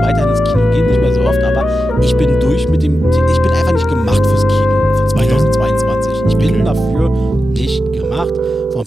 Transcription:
Already playing: A1 A3 B3 D4 F4 G4 F5
0.20 D5
0.54 A1 B4
0.86 A3 B3 D#4 F#4
0.90 B1 G4
1.27 C#5
1.62 D#5
1.90 A3 B3 A#4
1.95 B1 D#4 F#4 A4 B4
2.68 D#2
3.01 E1 G#3 C4 D4 E4 C5
3.05 G4
3.75 A#4
4.04 G#3 B4
4.09 G1 C4 D4 E4 G#4 C5
4.82 G1
5.14 A1 G3 A3 C4 E4
5.19 G4 C5
6.23 A1 G3 A3 C4 E4 A4
6.60 E5
6.77 G5
6.95 B1 B5
7.31 C2 D3 E3 B3 G4
7.67 A4
8.03 B4
8.21 G4
8.38 B4

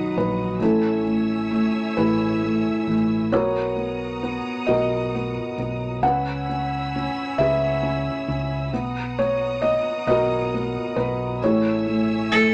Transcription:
Already playing: D#3 F#3 B3 D#4 F#4 B4 C#5 D#5 F#5 A#5 D#6
0.16 A#1 F#3 B4
0.60 A1 A3 E4 A4 C#5 E5 G#5 E6
0.64 C#4
1.05 A3
1.51 A3
1.96 A1 A3 E4 G#4 B4
2.42 A3
2.87 A1 A3
3.32 B1 B3 F#4 A#4 C#5 F#5 A#5 D#6
3.76 B3
4.23 B3
4.67 B1 B3 F#4 A#4 D#5
5.15 B3
5.58 B1 B3
6.02 C#2 C#4 B4 C#5 F#5 G#5 B5 E6
6.49 C#4
6.96 C#4
7.38 C#2 C#4 G#4 B4 E5
7.83 C#4
8.28 C#2 C#4
8.73 B1 B3 F#5 A#5 D#6
9.19 B3 C#5
9.62 B3 D#5
10.07 B1 B3 F#4 A#4 D#5
10.54 B3
10.96 B1 B3 B4
11.40 A1 A3 C#5 E5 G#5 E6
11.45 E4 G#4
11.86 A3
12.32 A3 A4

